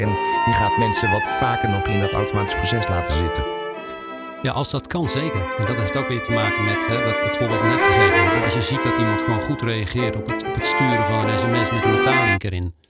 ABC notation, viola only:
X:1
M:2/4
L:1/8
Q:1/4=97
K:Cmix
V:1 name="Viola"
G F G F | E G3 | F2 A2 | E3 z |
c2 d2- | d4 | c2 B2 | c3 z |
[K:C] z2 D2 | C2 B,2 |]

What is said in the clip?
En je gaat mensen wat vaker nog in dat automatisch proces laten zitten. Ja, als dat kan, zeker. En dat heeft ook weer te maken met hè, wat het voorbeeld net gegeven wordt. Als je ziet dat iemand gewoon goed reageert op het, op het sturen van een sms met een metaallink erin.